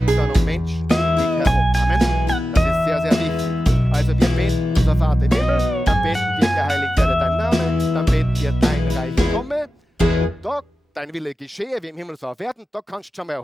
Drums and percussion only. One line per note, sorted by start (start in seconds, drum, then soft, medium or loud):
0.08 closed hi-hat medium
0.35 kick loud
0.35 closed hi-hat medium
0.90 snare loud
0.90 closed hi-hat medium
1.18 closed hi-hat medium
1.46 kick loud
1.46 closed hi-hat medium
1.74 closed hi-hat medium
2.01 snare loud
2.01 closed hi-hat medium
2.28 closed hi-hat soft
2.56 kick loud
2.56 closed hi-hat medium
3.11 snare loud
3.11 closed hi-hat medium
3.39 closed hi-hat medium
3.66 kick loud
3.66 closed hi-hat medium
3.94 closed hi-hat medium
4.22 snare loud
4.22 closed hi-hat medium
4.49 closed hi-hat medium
4.76 kick loud
4.76 closed hi-hat medium
5.31 snare medium
5.31 closed hi-hat medium
5.59 closed hi-hat medium
5.86 kick loud
5.86 closed hi-hat medium
6.14 closed hi-hat medium
6.42 snare loud
6.42 closed hi-hat medium
6.70 closed hi-hat medium
6.97 kick loud
6.97 closed hi-hat medium
7.52 snare loud
7.52 closed hi-hat medium
7.80 closed hi-hat medium
8.07 kick loud
8.07 closed hi-hat medium
8.35 closed hi-hat medium
8.62 snare loud
8.62 closed hi-hat medium
8.90 closed hi-hat medium
9.18 kick loud
9.18 snare medium
10.00 kick medium
10.00 crash medium